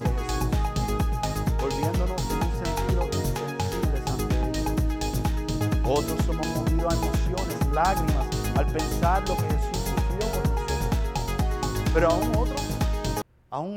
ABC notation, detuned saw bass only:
X:1
M:4/4
L:1/16
Q:1/4=127
K:G#m
V:1 name="Detuned saw bass" clef=bass
z2 G,,, G,,, z2 G,,, G,,, z2 G,,, G,,, z2 F,,, G,, | z2 F,,, F,,, z2 F,,, F,,, z2 F,, F,,, z2 F,, F,,, | z2 G,,, G,,, z2 G,,, G,,, z2 G,,, G,,, z2 F,,, G,, | z2 A,,, A,,, z2 A,,, A,,, z2 A,,, A,,, z2 G,,, A,, |
z2 G,,, G,,, z2 G,,, G,,, z2 G,,, G,,, z2 F,,, G,, | z2 F,,, F,,, z2 F,,, F,,, z2 C,, F,,, z2 E,,, F,,, | z2 G,,, G,,, z2 G,,, G,,, z2 G,,, G,,, z2 F,,, G,, |]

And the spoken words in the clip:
de Jesús, volviéndonos en un sentido insensibles ante ella. Otros somos movidos a emociones, lágrimas, al pensar lo que Jesús sufrió por nosotros. Pero aún otros, aún